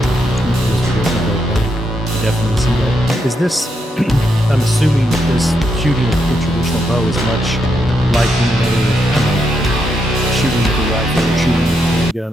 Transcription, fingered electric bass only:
X:1
M:4/4
L:1/8
Q:1/4=59
K:Bm
V:1 name="Fingered electric bass" clef=bass
B,,,,2 E,,, A,,,2 B,,,, z2 | A,,,2 E,,, B,,,, E,,,2 B,,,,2 | B,,,,2 D,,, B,,,,2 D,,, E,,,2 |]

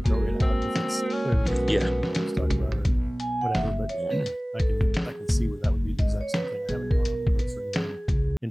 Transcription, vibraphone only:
X:1
M:4/4
L:1/16
Q:"Swing 16ths" 1/4=86
K:F#
V:1 name="Vibraphone"
[G,A,FGA]6 z2 [G,CFA]6 z2 | [K:F#mix] z2 g f e2 c B3 =A2 G4 | z2 d c B2 G A3 B2 G4 |]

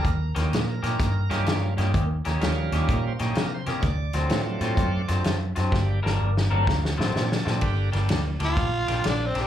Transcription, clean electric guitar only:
X:1
M:4/4
L:1/8
Q:"Swing" 1/4=127
K:Gm
V:1 name="Clean electric guitar"
z [E,B,_DG] z [E,B,DG] z [E,B,DG] z [E,B,DG] | z [E,B,_DG] z [E,B,DG] z [E,B,DG] z [E,B,DG] | z [D,^F,C^E] z [D,F,CE] z [D,F,CE] z [D,F,CE] | z [G,B,DB] z [G,B,DB] z [D,^F,C^E] z [D,F,CE] |
z [G,B,DG] z [G,B,DG] z [G,B,DG] z [G,B,DG] |]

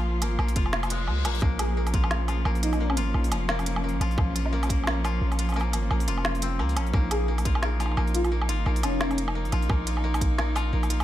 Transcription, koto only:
X:1
M:4/4
L:1/8
Q:"Swing 16ths" 1/4=174
K:Bbm
V:1 name="Koto"
F B, B, F2 A, z B, | B, B, B, F2 F B, B, | B, F2 F B, B, B, F- | F F B, B, B, F2 F |
B, B, B, F2 C B, D | B, z B, F B, F B, z | B, F B, F B, z B, F | B, F B, z B, F B, F |]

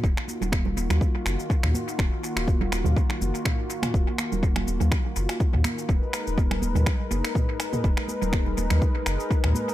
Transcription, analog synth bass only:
X:1
M:4/4
L:1/16
Q:"Swing 16ths" 1/4=123
K:Ebm
V:1 name="Analog synth bass" clef=bass
E,,, z2 E,,,3 E,,, E,, z2 G,,, z2 E,, z2 | E,,, z2 E,,,3 E,,, E,, z2 G,,, z4 z | E,,, z2 E,,,3 E,,, E,, z2 G,,, z2 E,, z2 | E,,, z2 E,,,3 E,,, E,, z2 G,,, z4 z |
E,,, z2 E,,,3 E,,, E,, z2 G,,, z2 E,, z2 |]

